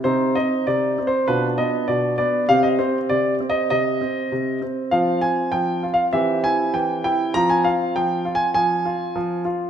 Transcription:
0.04 0.35 C3 medium
0.04 0.35 C4 soft
0.04 1.24 D#4 soft
0.04 0.36 C5 medium
0.35 0.66 C4 soft
0.35 0.67 D#5 medium
0.67 0.97 C3 soft
0.67 1.08 D5 medium
0.98 1.27 C4 soft
1.07 1.26 C5 medium
1.28 1.57 B2 medium
1.28 2.45 D4 soft
1.28 2.45 F4 soft
1.28 1.46 B4 medium
1.58 1.88 B3 soft
1.58 1.88 D#5 medium
1.88 2.18 B2 soft
1.88 2.15 D5 medium
2.18 2.48 B3 soft
2.18 2.46 D5 medium
2.49 2.79 C3 soft
2.49 2.78 C4 soft
2.49 4.89 G4 soft
2.49 2.64 F5 medium
2.63 2.79 D#5 medium
2.79 3.09 C4 soft
2.79 2.97 C5 medium
3.09 3.40 C3 soft
3.09 3.34 D5 medium
3.40 3.70 C4 soft
3.50 3.69 D#5 medium
3.70 4.00 C3 soft
3.70 4.58 D#5 medium
4.01 4.31 C4 soft
4.32 4.61 C3 soft
4.62 4.91 C4 soft
4.91 5.22 F3 soft
4.91 6.10 C4 soft
4.91 5.20 F4 soft
4.91 5.19 F5 medium
5.21 5.52 F4 soft
5.21 5.53 G#5 medium
5.52 5.83 F3 soft
5.52 5.89 G5 medium
5.83 6.13 F4 soft
5.94 6.06 F5 medium
6.13 6.43 E3 medium
6.13 7.31 C4 soft
6.13 7.31 G4 soft
6.13 6.41 E5 medium
6.44 6.74 E4 soft
6.44 6.74 G#5 medium
6.74 7.04 E3 soft
6.74 7.03 G5 medium
7.04 7.34 E4 soft
7.04 7.35 G5 medium
7.34 7.65 F3 medium
7.34 9.70 C4 soft
7.34 7.64 F4 soft
7.34 7.50 A#5 medium
7.50 7.65 G#5 medium
7.64 7.95 F4 soft
7.64 7.95 F5 medium
7.96 8.25 F3 soft
7.96 8.36 G5 medium
8.25 8.55 F4 soft
8.35 8.47 G#5 medium
8.54 8.84 F3 soft
8.54 9.41 G#5 medium
8.85 9.15 F4 soft
9.16 9.45 F3 soft
9.45 9.70 F4 soft

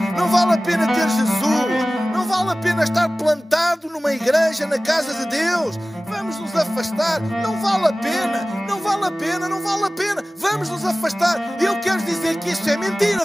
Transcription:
0.00 0.12 G3 loud
0.13 0.25 F3 medium
0.24 0.50 A3 loud
0.49 0.62 G3 medium
0.63 0.76 F3 medium
0.74 0.88 A3 loud
0.88 1.01 B3 loud
1.01 1.28 A3 loud
1.27 1.40 G3 medium
1.42 1.55 A3 loud
1.54 1.68 B3 loud
1.69 1.82 C4 loud
1.81 1.95 B3 medium
1.96 2.10 A3 medium
2.09 2.37 G#3 medium
2.38 3.17 A2 medium
2.38 3.19 A3 medium
4.05 4.11 A3 medium
4.20 4.25 A#3 medium
4.33 4.59 A3 medium
4.59 4.72 G3 medium
4.74 4.86 A3 medium
4.86 4.98 A#3 medium
5.00 5.12 C4 medium
5.12 5.38 A#3 medium
5.39 5.52 A3 medium
5.54 5.67 G3 medium
5.67 5.92 A2 medium
5.93 5.98 F3 medium
6.07 6.11 G3 medium
6.18 6.42 A3 medium
6.42 6.54 G3 medium
6.55 6.67 F3 medium
6.67 6.92 A3 medium
6.92 7.05 G3 medium
7.06 7.18 F3 medium
7.17 7.30 A2 medium
7.31 7.44 A#3 medium
7.44 7.70 A3 medium
7.71 7.84 G3 medium
7.86 7.98 A3 medium
7.98 8.11 A#3 medium
8.12 8.25 C4 medium
8.23 8.37 A#3 medium
8.38 8.51 A3 medium
8.50 8.78 G3 medium
8.79 10.19 E3 medium
10.51 10.65 D3 medium
10.67 10.80 A#3 medium
10.79 11.06 A3 medium
11.07 11.20 G3 medium
11.21 11.33 A3 medium
11.33 11.46 A#3 medium
11.47 11.60 C4 medium
11.59 11.84 A#3 medium
11.86 11.98 A3 medium
11.99 12.11 G3 medium
12.10 12.35 E3 medium
12.36 12.48 F3 medium
12.50 12.62 G3 medium
12.61 12.87 A3 medium
12.87 12.99 G3 medium
13.00 13.12 F3 medium
13.12 13.19 A3 medium

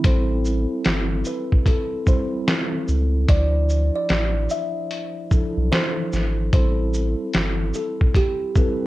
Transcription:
0.03 0.66 A1 loud
0.03 1.51 G3 medium
0.03 1.52 C4 medium
0.03 1.52 E4 medium
0.03 1.53 A4 medium
0.03 1.22 C5 medium
0.03 kick loud
0.03 closed hi-hat loud
0.45 shaker soft
0.84 1.24 G1 medium
0.84 snare loud
0.84 closed hi-hat medium
1.25 1.63 B4 medium
1.25 shaker medium
1.52 kick medium
1.66 2.04 A4 medium
1.66 kick medium
1.66 closed hi-hat medium
2.06 3.17 G3 medium
2.06 3.17 C4 medium
2.06 3.18 E4 medium
2.06 3.18 A4 medium
2.06 3.25 C5 medium
2.06 kick medium
2.06 shaker soft
2.48 snare loud
2.48 closed hi-hat medium
2.88 3.26 C#2 medium
2.88 shaker soft
3.28 3.91 D2 loud
3.28 4.76 F3 medium
3.28 4.76 D4 medium
3.28 4.77 E4 medium
3.28 4.77 C5 medium
3.28 3.91 D5 medium
3.28 kick loud
3.28 closed hi-hat medium
3.69 shaker soft
3.95 4.47 D5 medium
4.09 4.48 A1 loud
4.09 snare medium
4.09 closed hi-hat medium
4.50 5.68 E5 medium
4.50 shaker medium
4.91 closed hi-hat medium
5.31 6.42 F3 medium
5.31 6.42 D4 medium
5.31 6.43 E4 medium
5.31 6.43 A4 medium
5.31 kick medium
5.31 shaker soft
5.57 5.71 B1 medium
5.72 6.08 C5 medium
5.72 snare loud
5.72 closed hi-hat medium
6.13 6.51 G#1 medium
6.13 snare soft
6.13 shaker soft
6.53 7.15 A1 loud
6.53 8.00 G3 medium
6.53 8.01 C4 medium
6.53 8.01 E4 medium
6.53 8.02 A4 medium
6.53 7.71 C5 medium
6.53 kick loud
6.53 closed hi-hat medium
6.94 shaker soft
7.33 7.72 G1 loud
7.33 snare loud
7.33 closed hi-hat medium
7.74 8.12 A4 medium
7.74 shaker medium
8.01 kick medium
8.14 8.52 G4 medium
8.14 kick medium
8.14 closed hi-hat medium
8.55 8.86 G3 medium
8.55 8.86 C4 medium
8.55 8.86 E4 medium
8.55 8.86 A4 medium
8.55 8.86 B4 medium
8.55 kick loud
8.55 shaker soft

